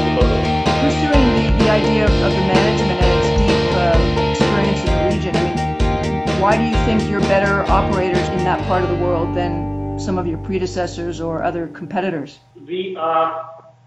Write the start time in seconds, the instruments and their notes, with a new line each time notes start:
Already playing: fingered electric bass D#2, twelve-string acoustic guitar G4
0.00 twelve-string acoustic guitar A#3 D#4
0.20 fingered electric bass D#2, twelve-string acoustic guitar F3 A#3 D#4 G4, kick, crash
0.43 twelve-string acoustic guitar A#3 D#4 G4, crash
0.65 fingered electric bass D#2, twelve-string acoustic guitar D#3 F3 A#3 D#4 G4, snare, crash
0.88 twelve-string acoustic guitar A#3 D#4 G4, crash
1.12 fingered electric bass D2, twelve-string acoustic guitar D3 F3 C4 D4 A#4, kick, crash
1.36 fingered electric bass D2, twelve-string acoustic guitar C4 D4 A#4, crash
1.49 kick
1.59 fingered electric bass D2, twelve-string acoustic guitar D3 F3 C4 D4 A#4, snare, crash
1.82 fingered electric bass D2, twelve-string acoustic guitar C4 D4 A#4, crash
2.07 fingered electric bass D2, twelve-string acoustic guitar F3 C4 D4 A#4, kick, crash
2.30 twelve-string acoustic guitar C4 D4 A#4, crash
2.52 fingered electric bass D2, twelve-string acoustic guitar D3 F3 C4 D4 A#4, snare, crash
2.78 twelve-string acoustic guitar C4 D4 A#4, crash
3.00 fingered electric bass D2, twelve-string acoustic guitar D3 F3 C4 D4 A#4, kick, crash
3.23 fingered electric bass D2, twelve-string acoustic guitar C4 D4 A#4, crash
3.36 kick, snare
3.47 fingered electric bass D2, twelve-string acoustic guitar D3 F3 C4 D4 A#4, snare, crash
3.70 fingered electric bass D2, twelve-string acoustic guitar C4 D4 A#4, crash
3.93 fingered electric bass D2, twelve-string acoustic guitar F3 C4 D4 A#4, kick, crash
4.16 twelve-string acoustic guitar C4 D4 A#4, crash
4.39 fingered electric bass D2, twelve-string acoustic guitar D3 F3 C4 D4 A#4, snare, crash
4.63 twelve-string acoustic guitar C4 D4 A#4, crash
4.86 fingered electric bass D#2, twelve-string acoustic guitar D#3 F3 A#3 D#4 G4, kick, closed hi-hat
5.09 fingered electric bass D#2, twelve-string acoustic guitar A#3 D#4 G4, closed hi-hat
5.32 fingered electric bass D#2, twelve-string acoustic guitar F3 A#3 D#4 G4, snare, closed hi-hat
5.55 fingered electric bass D#2, twelve-string acoustic guitar A#3 D#4 G4, closed hi-hat
5.79 fingered electric bass D#2, twelve-string acoustic guitar D#3 F3 A#3 D#4 G4, kick, closed hi-hat
6.01 fingered electric bass D#2, twelve-string acoustic guitar A#3 D#4 G4, closed hi-hat
6.25 fingered electric bass D#2, twelve-string acoustic guitar F3 A#3 D#4 G4, snare, closed hi-hat
6.49 fingered electric bass D#2, twelve-string acoustic guitar A#3 D#4 G4, closed hi-hat
6.72 fingered electric bass D#2, twelve-string acoustic guitar D#3 F3 A#3 D#4 G4, kick, closed hi-hat
6.96 fingered electric bass D#2, twelve-string acoustic guitar A#3 D#4 G4, closed hi-hat
7.19 fingered electric bass D#2, twelve-string acoustic guitar F3 A#3 D#4 G4, closed hi-hat
7.23 snare
7.43 fingered electric bass D#2, twelve-string acoustic guitar A#3 D#4 G4, closed hi-hat
7.66 fingered electric bass D#2, twelve-string acoustic guitar D#3 F3 A#3 D#4 G4, kick, closed hi-hat
7.90 twelve-string acoustic guitar A#3 D#4 G4, closed hi-hat
8.13 fingered electric bass D#2, twelve-string acoustic guitar F3 A#3 D#4 G4, snare, closed hi-hat
8.36 fingered electric bass D#2, twelve-string acoustic guitar A#3 D#4 G4, closed hi-hat
8.54 twelve-string acoustic guitar G2
8.59 fingered electric bass G1, twelve-string acoustic guitar D3
8.63 twelve-string acoustic guitar G3
8.67 twelve-string acoustic guitar A#3 D4
8.74 twelve-string acoustic guitar G4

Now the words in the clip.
to talk about. Pursuing the, the idea of, of the management and its deep uh, experience in the region, I mean, why do you think you're better operators in that part of the world than some of your predecessors or other competitors? We are